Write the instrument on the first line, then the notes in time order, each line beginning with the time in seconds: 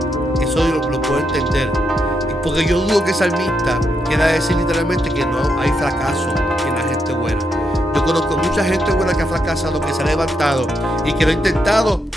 tine electric piano
Already playing: C2 C3 C4 D#4 G4 C5
0.59 C4 D#4 G4 C5
1.02 C4 D#4 G4 C5
1.17 F2 D#4 F4 G#4 C5
1.74 D#4 F4 G#4 C5
1.89 D#4 F4 G#4 D#5
2.90 D#4 F4 G#4 C5
3.33 D#4 F4 G#4 C5
3.47 A#1 A#2 D4 F4 A#4 C5
4.05 D4 F4 A#4 D5
4.19 D4 F4 A#4 C5
5.20 D4 F4 A#4 C5
5.50 G#5 C6
5.64 G5 A#5
5.79 G5
5.93 D5 F5
6.07 F2 D#4 F4 G#4 C5
6.35 D#4 F4 G#4 C5
6.50 D#4 F4 G#4 C5
7.51 D#4 F4 G#4 D#5
7.95 D#4 F4 G#4 C5
8.38 F2 D#4 F4 G#4 C5
8.81 D#4 F4 G#4 C5
9.82 D#4 F4 G#4 D5
10.68 A#1 A#2 D#4 F4 G#4 A#4
10.83 D4 F4 G#4 C5
10.89 D#4
11.55 D#4 F4 G#4 A#4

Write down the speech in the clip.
Eso lo, lo puedo entender. Porque yo dudo que el salmista quiera decir literalmente que no hay fracaso en la gente buena. Yo conozco mucha gente buena que ha fracasado, que se ha levantado y que lo ha intentado